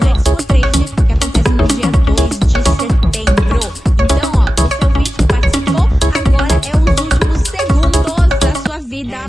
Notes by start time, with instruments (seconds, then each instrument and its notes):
0.02 synth arpeggio sound C#4, kick, maracas
0.15 analog synth bass C#2, claves
0.26 analog synth bass C#2, synth stab E4 G#4 C#5, closed hi-hat, maracas
0.39 percussion blips, maracas
0.49 analog synth bass B1, synth arpeggio sound C#4, kick, maracas
0.63 synth arpeggio sound C#5, percussion blips
0.74 analog synth bass C#2, synth arpeggio sound C#4, closed hi-hat, high tom, claves, maracas
0.87 maracas
0.98 kick, maracas
1.11 analog synth bass C#2
1.22 synth arpeggio sound C#4, closed hi-hat, maracas
1.34 analog synth bass B1, closed hi-hat, high tom, percussion blips, claves, maracas
1.45 synth arpeggio sound B3, kick, cross-stick, maracas
1.59 analog synth bass E2, synth arpeggio sound D#4, synth stab E4 G#4 C#5, high tom
1.69 synth arpeggio sound C#4, closed hi-hat, percussion blips, maracas
1.83 synth arpeggio sound C#4, high tom, maracas
1.94 synth arpeggio sound C#4, kick, maracas
2.07 analog synth bass C#2, synth arpeggio sound C#4
2.18 analog synth bass C#2, synth stab E4 G#4 C#5, closed hi-hat, maracas
2.31 percussion blips, maracas
2.42 analog synth bass B1, kick, claves, maracas
2.55 synth arpeggio sound C#5, percussion blips
2.65 analog synth bass C#2, synth arpeggio sound C#4, synth stab E4 G#4 C#5, closed hi-hat, high tom, maracas
2.79 synth arpeggio sound C#4, maracas
2.89 kick, maracas
3.03 analog synth bass C#2, high tom, claves
3.13 closed hi-hat, maracas
3.27 analog synth bass B1, synth arpeggio sound C#5, closed hi-hat, percussion blips, maracas
3.37 synth arpeggio sound C#4, kick, cross-stick, maracas
3.51 analog synth bass C#2, synth arpeggio sound C#4, percussion blips
3.61 closed hi-hat, claves, maracas
3.75 maracas
3.86 kick, maracas
3.99 analog synth bass C#2, synth arpeggio sound C#5
4.09 analog synth bass C#2, synth arpeggio sound C#4, synth stab E4 G#4 C#5, closed hi-hat, maracas
4.23 synth arpeggio sound C#4, percussion blips, claves, maracas
4.34 analog synth bass B1, kick, maracas
4.47 percussion blips
4.57 analog synth bass C#2, synth stab E4 G#4 C#5, closed hi-hat, high tom, maracas
4.71 synth arpeggio sound C#5, maracas
4.81 synth arpeggio sound C#4, kick, claves, maracas
4.95 analog synth bass C#2, synth arpeggio sound C#4
5.05 closed hi-hat, maracas
5.19 analog synth bass B1, closed hi-hat, high tom, percussion blips, maracas
5.30 kick, cross-stick, maracas
5.43 analog synth bass C#2, synth arpeggio sound C#5, high tom, claves
5.53 synth arpeggio sound C#4, closed hi-hat, percussion blips, maracas
5.67 synth arpeggio sound C#4, high tom, maracas
5.78 kick, maracas
5.91 analog synth bass C#2
6.01 analog synth bass C#2, synth stab E4 G#4 C#5, closed hi-hat, claves, maracas
6.15 synth arpeggio sound C#5, percussion blips, maracas
6.25 analog synth bass B1, synth arpeggio sound C#4, kick, maracas
6.39 synth arpeggio sound C#4, percussion blips
6.50 analog synth bass C#2, synth stab E4 G#4 C#5, closed hi-hat, high tom, maracas
6.63 claves, maracas
6.74 kick, maracas
6.87 analog synth bass C#2, synth arpeggio sound C#5, high tom
6.97 synth arpeggio sound C#4, closed hi-hat, maracas
7.11 analog synth bass B1, synth arpeggio sound C#4, closed hi-hat, percussion blips, maracas
7.21 kick, cross-stick, claves, maracas
7.35 analog synth bass C#2, percussion blips
7.45 closed hi-hat, maracas
7.59 synth arpeggio sound C#5, maracas
7.69 synth arpeggio sound C#4, kick, maracas
7.83 analog synth bass C#2, synth arpeggio sound C#4, closed hi-hat, claves
7.94 analog synth bass C#2, synth stab E4 G#4 C#5, closed hi-hat, maracas
8.07 percussion blips, maracas
8.18 analog synth bass B1, kick, maracas
8.31 synth arpeggio sound C#5, percussion blips
8.41 analog synth bass C#2, synth arpeggio sound C#4, synth stab E4 G#4 C#5, closed hi-hat, high tom, claves, maracas
8.55 synth arpeggio sound C#4, maracas